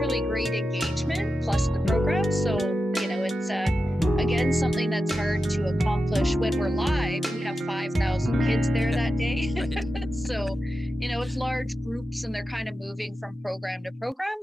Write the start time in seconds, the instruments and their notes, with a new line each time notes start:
Already playing: fretless electric bass B1, tine electric piano B2 D#4 A#4 C#5, clean electric guitar B3
0.09 clean electric guitar A#4, closed hi-hat
0.45 clean electric guitar D#4, muted fretless electric bass stroke, closed hi-hat
0.80 fretless electric bass D#2, clean electric guitar A#4, snare, closed hi-hat
1.15 clean electric guitar D#4, closed hi-hat
1.53 fretless electric bass E1, clean electric guitar C#5, kick, closed hi-hat
1.85 fretless electric bass G1, tine electric piano G3 F#4, clean electric guitar G3, kick, closed hi-hat
1.90 tine electric piano A4 B4
2.23 clean electric guitar F#4, closed hi-hat
2.58 clean electric guitar B3, muted fretless electric bass stroke, closed hi-hat
2.94 clean electric guitar E4, snare, closed hi-hat
3.11 clean electric guitar F#4
3.29 clean electric guitar B3, closed hi-hat
3.65 fretless electric bass F#1, clean electric guitar A4, kick, closed hi-hat
3.99 fretless electric bass E1, tine electric piano E3 D#4, clean electric guitar E3, kick, closed hi-hat
4.04 tine electric piano F#4 G#4
4.38 clean electric guitar D#4, closed hi-hat
4.73 clean electric guitar G#3, muted fretless electric bass stroke, closed hi-hat
5.09 fretless electric bass F#1, clean electric guitar D#4, snare, closed hi-hat
5.43 clean electric guitar G#3, closed hi-hat
5.80 fretless electric bass B1, clean electric guitar F#4, kick, closed hi-hat
6.13 fretless electric bass C#2, tine electric piano C#3 C4, clean electric guitar C#3, kick, closed hi-hat
6.19 tine electric piano D#4 F4
6.52 clean electric guitar C4, closed hi-hat
6.87 clean electric guitar F3, muted fretless electric bass stroke, kick, closed hi-hat
7.23 clean electric guitar A#3, snare, closed hi-hat
7.42 clean electric guitar C4
7.58 clean electric guitar F3, closed hi-hat
7.95 fretless electric bass G#1, clean electric guitar D#4, kick, closed hi-hat
8.23 tine electric piano B2, clean electric guitar B2
8.28 tine electric piano A#3
8.32 fretless electric bass B1, clean electric guitar D#3, tine electric piano C#4
8.39 clean electric guitar A#3, tine electric piano D#4
8.46 clean electric guitar C#4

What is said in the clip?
really great engagement plus the program so you know it's uh again something that's hard to accomplish when we're live we have 5000 kids there that day. So you know it's large groups and they're kind of moving from program to program.